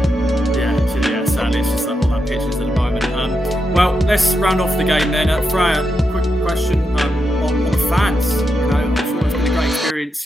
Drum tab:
HH |x-----x-x-x-x-----------x-----------x-----x-----|x-----x-----x-----------x-----------x-----x-----|x-----x-----x-----------x-----------x-----x-----|x-----x-----x-----------x-----------x-----x-----|
CP |------------------------x-----------------------|------------------------x-----------------------|------------------------x-----------------------|------------------------x-----------------------|
SD |---------------------------------r--------------|------------------------------------------r-----|---------------------------------r--------------|------------------------------------------r-----|
BD |o-----------------o-----------o-----------------|o-----------------o-----------------------o-----|o-----------------------------o-----------------|o-----------------o-----------------------o-----|

HH |x-----x-x-x-x-----------x-----------x-----x-----|
CP |------------------------x-----------------------|
SD |---------------------------------r--------------|
BD |o-----------------o-----------o-----------------|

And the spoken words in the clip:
Yeah, yeah. Sadly, it's just like all that pitches at the moment. Um, well, let's round off the game then. Uh, Freya, quick question um, on on the fans. You know, I'm sure it's been a great experience.